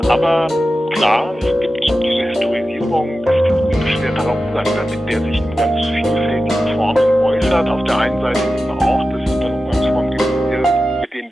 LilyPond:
<<
  \new Staff \with { instrumentName = "Grand piano" } { \time 4/4 \key aes \lydian \tempo 4 = 65 b'8 bes'4 b'8 c''8 d''4 c''8~ | c''4 ees''4 f''4 ees''8 c''8~ | c''4 ees''8 g''4 r4 f''8 | }
  \new Staff \with { instrumentName = "Felt piano" } { \time 4/4 \key aes \lydian <b dis' fis' cis''>8 <b dis' fis' bes'>8 <b dis' fis' cis''>8 <b dis' fis' cis''>8 <bes d' f' c''>8 <bes d' f' g'>8 <bes d' f' c''>8 <bes d' f' c''>8 | <bes ees' aes' c''>8 <bes ees' aes' ees''>8 <bes ees' aes' c''>8 <bes ees' aes' c''>8 <bes ees' aes' ees''>8 <bes ees' aes' c''>8 <bes ees' aes' ees''>8 <bes ees' aes' c''>8 | <c' ees' g' ees''>8 <c' ees' g' ees''>8 <c' ees' g' ees''>8 <c' ees' g' ees''>8 <c' ees' g' ees''>8 <c' ees' g' ees''>8 <c' ees' g' c''>8 <c' ees' g' ees''>8 | }
  \new Staff \with { instrumentName = "Felt piano" } { \clef bass \time 4/4 \key aes \lydian <dis, dis>2 <bes,, f,>2 | <aes, ees>4. r2 r8 | <c g>4. r2 r8 | }
  \new Staff \with { instrumentName = "Fretless electric bass" } { \clef bass \time 4/4 \key aes \lydian r1 | aes,,8. aes,,8. ees,4 aes,,4. | c,8. c,8. c,4 c,4. | }
  \new DrumStaff \with { instrumentName = "Drums" } \drummode { \time 4/4 <hh bd>8 hh8 <hh ss>8 <hh bd>8 <hh bd>8 hh8 tommh8 toml16 tomfh16 | <cymc bd>16 hh16 hh8 <hh ss>16 hh16 hh16 bd16 hh16 ss16 hh8 <hh ss>8 hh8 | <hh bd>8 hh8 <hh ss>16 hh16 <hh bd>8 <hh bd>8 <hh bd>8 <hh ss>8 hh8 | }
>>